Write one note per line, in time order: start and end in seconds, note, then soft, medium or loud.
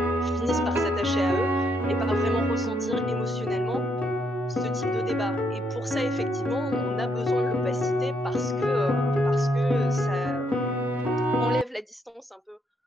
0.00 0.99 E2 medium
0.00 0.44 B3 medium
0.00 0.41 G#4 medium
0.49 0.72 B3 medium
0.49 0.61 D#4 medium
0.75 0.88 E4 medium
0.75 0.99 G#4 medium
1.03 2.76 F#2 medium
1.03 1.26 C#4 medium
1.03 1.81 C#4 medium
1.30 1.77 F#4 medium
1.83 2.67 B3 medium
1.83 2.08 C#4 medium
2.11 2.35 G#4 medium
2.38 2.85 C#4 medium
2.65 2.93 A3 medium
2.93 4.79 B2 medium
2.93 3.40 B3 medium
3.47 3.70 F#4 medium
3.74 3.98 B3 medium
4.02 4.48 F#4 medium
4.56 4.79 B3 medium
4.83 6.69 A2 medium
4.83 5.06 F#4 medium
5.09 5.33 C#4 medium
5.37 5.84 A4 medium
5.91 6.14 C#4 medium
6.18 6.42 F#4 medium
6.45 6.69 C#4 medium
6.72 8.59 B2 medium
6.72 7.19 B3 medium
7.26 7.50 F#4 medium
7.54 7.77 B3 medium
7.81 8.28 F#4 medium
8.35 8.58 B3 medium
8.62 10.36 C#3 medium
8.62 8.86 G#4 medium
8.89 9.13 B3 medium
9.16 9.63 G#4 medium
9.70 9.94 B3 medium
9.98 10.21 G#4 medium
10.25 10.48 C#4 medium
10.51 11.61 B2 medium
10.51 11.06 B3 medium
10.51 10.99 B3 medium
11.05 11.61 D#4 loud
11.05 11.30 F#4 medium
11.33 11.57 B3 medium